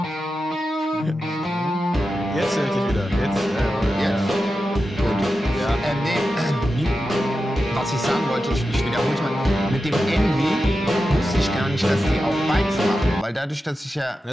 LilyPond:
<<
  \new Staff \with { instrumentName = "Overdriven electric guitar" } { \clef bass \time 4/4 \key ees \lydian \tempo 4 = 127 ees4 ees'4 ees8 ees8 f4 | g,4 g4 g,8 g,8 r8 c8 | g,4 g4 g,8 g,8 r8 c8 | bes,4 bes4 bes,8 bes,8 c4 |
bes,4 bes4 bes,8 bes,8 c4 | g,8 g,8 g,8 ees4 g8 f8 f,8 | g,8 g,8 g,8 ees4 g8 f8 f,8 | }
  \new DrumStaff \with { instrumentName = "Drums" } \drummode { \time 4/4 r4 r4 r4 r4 | <cymc bd>4 <cymc sn>4 <cymc bd>8 bd8 <cymc sn>8 bd8 | <cymc bd>4 <cymc sn>4 <cymc bd>8 bd8 <cymc sn>8 bd8 | <cymc bd>4 <cymc sn>4 <cymc bd>8 bd8 <cymc sn>4 |
<cymc bd>4 <cymc sn>4 <cymc bd>8 bd8 <cymc sn>4 | <cymc bd>4 <cymc sn>8 bd8 cymc8 bd8 <cymc sn>8 bd8 | <cymc bd>4 <cymc sn>8 bd8 cymc8 bd8 <cymc sn>8 bd8 | }
>>